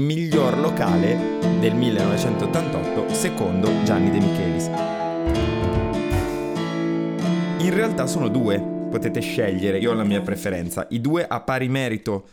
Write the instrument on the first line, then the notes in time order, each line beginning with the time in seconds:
steel-string acoustic guitar
0.32 D3 F3 A3 D4 E4
0.86 F3 A3 D4 E4
1.18 A3 D4 E4
1.42 F3 A3 D4 E4
1.98 F2 C3 D#3 A3 C4 F4
2.53 D#3 A3 C4 F4
2.84 D#3 A3 C4 F4
3.08 D#3 A3 C4 F4
3.66 E2 B2 E3 G#3 B3 E4
4.21 E3 G#3 B3 E4
4.77 E3 G#3 B3 E4
5.34 A2 D3 A3 D4 F4
5.93 D3 A3 D4 F4
6.55 E3 A3 C#4 E4
7.19 D3 F3
7.23 A3 D4 E4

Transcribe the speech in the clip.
miglior locale del 1988 secondo Gianni De Michelis. In realtà sono due, potete scegliere, io ho la mia preferenza. I due a pari merito